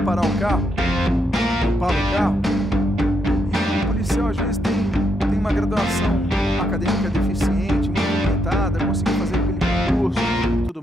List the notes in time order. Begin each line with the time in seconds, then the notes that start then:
Already playing: G1 G3 D4
0.22 G1 G3 D4, snare, floor tom
0.50 G1 G3 D4, kick, floor tom
0.78 F1 F3 C4 F4, kick, floor tom
1.06 A1 F3 C4, kick, floor tom
1.33 A#1 A#3 F4 A#4, snare, floor tom
1.61 A#1 A#3 F4, kick, floor tom
1.89 G1 G3 D4 G4, kick, floor tom
2.17 G3 D4, floor tom
2.43 G1 G3 D4, snare, floor tom
2.72 G1 G3 D4, kick, floor tom
2.99 G1 G3 D4, kick, floor tom
3.25 F1 G3 D4, kick, floor tom
3.54 F2 G3 D4 G4, snare, floor tom
3.82 G1 G3 D4, kick, floor tom
4.09 G1 G3 D4, kick, floor tom
4.38 G3 D4, floor tom
4.64 G1 G3 D4, snare, floor tom
4.93 G1 G3 D4, kick, floor tom
5.21 G1 G3 D4, kick, floor tom
5.49 G1 G3 D4, kick, floor tom
5.75 F1 F3 C4, snare, floor tom
5.79 F4
6.04 F1 F3 C4, kick, floor tom
6.31 G1 G3 D4 G4, kick, floor tom
6.59 G3 D4, floor tom
6.86 G1 G3 D4, snare, floor tom
7.14 G1 G3 D4, kick, floor tom
7.41 G1 G3 D4, kick, floor tom
7.69 F1 G3 D4, kick, floor tom
7.96 F2 G3 D4 G4, snare, floor tom
8.24 G1 G3 D4, kick, floor tom
8.51 G1 G3 D4, kick, floor tom
8.79 G3 D4, floor tom
9.06 G1 G3 D4, snare, floor tom
9.33 G1 G3 D4, kick, floor tom
9.61 F1 F3 C4 F4, kick, floor tom
9.87 A1 F3 C4, kick, floor tom
10.15 A#1 A#3 F4 A#4, snare, floor tom
10.42 A#1 A#3 F4, kick, floor tom